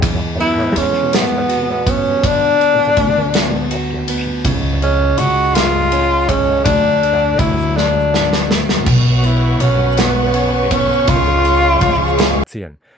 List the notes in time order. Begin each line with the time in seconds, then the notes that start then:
Already playing: G#3 C#5
0.02 E2 E3, kick, ride
0.38 B3 E4, ride
0.75 E2 G#3 C#4, ride
1.13 B3, snare, ride
1.49 F#4, ride
1.71 B3
1.87 B3 C#4, kick, ride
2.23 D2 D3 D4, kick, ride
2.60 B3, ride
2.97 D2 A3, kick, ride
3.34 B3, snare, ride
3.71 F#4, ride
4.08 B3, ride
4.44 C#2 C#3, kick, ride
4.82 G#3 C#4, ride
5.18 C#2 F#4, ride
5.55 G#3 F4, snare, ride
5.92 C#4, ride
6.29 G#3 C#4, kick, ride
6.65 D2 D3 D4, kick, ride
7.02 A3, ride
7.39 D2 F#3 E4, kick, ride
7.76 A3 D4, snare
8.13 D4, snare
8.33 snare
8.50 A3, snare
8.69 snare
8.86 B1 B2 B4 C#5 F#5 C#6, kick, crash
9.18 F#4
9.23 B3 E4, ride
9.60 B1 F#3 C#4, ride
9.97 B3, snare, ride
10.34 C#4, ride
10.54 B3
10.71 B3 C#4, kick, ride
11.07 C#2 C#3 F4 G#4 F5, kick, ride
11.44 G#3, ride
11.81 C#2 F3, kick, ride
12.17 G#3, snare, ride